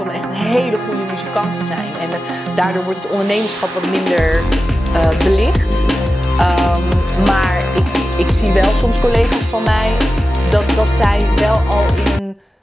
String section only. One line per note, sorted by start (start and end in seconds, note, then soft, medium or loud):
0.00 4.14 C3 medium
0.00 4.14 F3 medium
0.00 4.14 F4 medium
0.00 4.15 G#4 medium
4.18 12.19 C3 medium
4.18 12.19 F3 medium
4.18 12.19 F4 medium
4.18 9.64 C5 medium
9.66 12.19 A#4 medium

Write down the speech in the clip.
om echt een hele goede muzikant te zijn. En eh, daardoor wordt het ondernemerschap wat minder eh, belicht. Ehm, maar ik, ik zie wel soms collega's van mij dat, dat zij wel al in een,